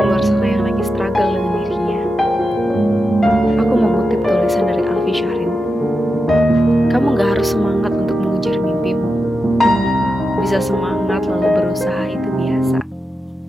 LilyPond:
\new Staff \with { instrumentName = "Grand piano" } { \time 9/8 \key bes \dorian \tempo 4. = 57 << { des''4. aes''4. g''4. | f''4. d''2~ d''8 r8 | ees''1~ ees''8 | bes''2~ bes''8 ees''2 | } \\ { des,16 aes,16 bes16 f'16 aes'16 bes'16 aes'16 f'16 aes'16 f'16 aes'16 f'16 bes'16 f'16 bes16 aes,16 bes16 aes,16 | d,16 d16 bes16 f'16 aes'16 bes'16 aes'16 f'16 aes'16 f'16 aes'16 f'16 bes'16 f'16 bes16 d16 bes16 d16 | ees,16 bes,16 bes16 ees'16 g'16 bes'16 g'16 ees'16 g'16 ees'16 g'16 ees'16 bes'16 ees'16 bes16 bes,16 bes16 bes,16 | c,16 c16 c'16 ees'16 aes'16 c''16 aes'16 ees'16 aes'16 ees'16 aes'16 ees'16 c''16 ees'16 c'16 c16 c'16 c16 | } >> }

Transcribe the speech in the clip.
luar sana yang lagi struggle dengan dirinya, aku mau ngutip tulisan dari Alfi Syahrin. Kamu gak harus semangat untuk mengejar mimpimu. Bisa semangat lalu berusaha itu biasa